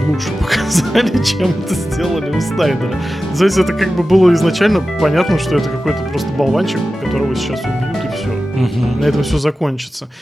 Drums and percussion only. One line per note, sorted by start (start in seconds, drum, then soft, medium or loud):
0.26 snare medium
0.26 closed hi-hat medium
0.44 open hi-hat soft
0.55 kick soft
0.55 open hi-hat soft
0.85 snare medium
0.85 closed hi-hat medium
1.02 open hi-hat soft
1.14 kick soft
1.14 open hi-hat soft
1.44 snare medium
1.44 closed hi-hat medium
1.62 open hi-hat soft
1.73 kick soft
1.73 snare soft
1.73 open hi-hat soft
1.91 kick medium
2.03 snare medium
2.03 closed hi-hat medium
2.33 kick soft
2.33 open hi-hat soft
2.62 snare medium
2.62 closed hi-hat medium
2.92 kick soft
2.92 open hi-hat soft
3.21 snare medium
3.21 closed hi-hat medium
3.51 kick soft
3.51 open hi-hat soft
3.80 snare medium
3.80 closed hi-hat medium
3.98 open hi-hat soft
4.10 kick soft
4.10 open hi-hat soft
4.40 snare medium
4.40 closed hi-hat medium
4.58 open hi-hat soft
4.69 kick soft
4.69 open hi-hat soft
4.99 snare medium
4.99 closed hi-hat medium
5.17 open hi-hat soft
5.28 kick soft
5.28 open hi-hat soft
5.58 snare medium
5.58 closed hi-hat medium
5.75 open hi-hat soft
5.87 kick soft
5.87 open hi-hat soft
6.17 snare medium
6.17 closed hi-hat medium
6.46 kick soft
6.46 open hi-hat soft
6.64 snare soft
6.76 snare medium
6.76 closed hi-hat medium
6.94 open hi-hat soft
7.05 kick soft
7.05 open hi-hat soft
7.35 snare medium
7.35 closed hi-hat medium
7.53 open hi-hat soft
7.64 kick soft
7.64 open hi-hat soft
7.94 snare medium
7.94 closed hi-hat medium
8.23 kick soft
8.23 open hi-hat soft
8.71 snare medium
8.83 mid tom medium
9.00 snare medium
9.12 snare medium
9.30 kick medium
9.30 crash medium